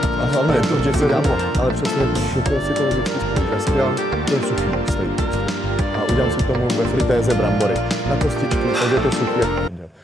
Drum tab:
HH |x-x-x-x-xxx-x-o-|x-xxx-x-x-x-x-x-|x-xxx-x-x-x-x-x-|x-xxx-x-x-x-x-x-|
TB |----x-------x---|----x-------x---|----x-------x---|----x-------x---|
SD |----o-------o---|----o-------o---|----o-------o---|----o-------o---|
BD |o-----o-o-o-----|o-----o-o-------|o-o---o-o-o---o-|------o-o-------|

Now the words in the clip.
a hlavně, a to protože si dělám, ale přesně, když jako si to logicky spojíš, já si dělám, to je suchý steak prostě. A udělám si k tomu ve fritéze brambory. Na kostičky, tak je to suchý jak prdel.